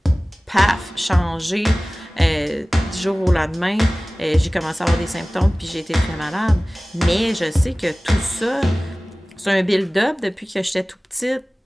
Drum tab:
HH |xxxxxxxx|xxxxxxxx|xoxoxoxo|xoxoxoxo|
CP |--x---x-|--x---x-|--x---x-|--x---x-|
SD |--o---o-|--o---o-|--o---o-|--o---o-|
FT |--------|--------|--------|--------|
BD |o-o-o-o-|o-o-o-o-|o-o-o-o-|o-o-o-o-|

HH |--------|
CP |--------|
SD |o-------|
FT |o-------|
BD |--------|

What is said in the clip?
paf, changé euh, du jour au lendemain. j'ai commencé à avoir des symptômes, puis j'ai été très malade. Mais je sais que tout ça, c'est un build-up depuis que j'étais tout petite.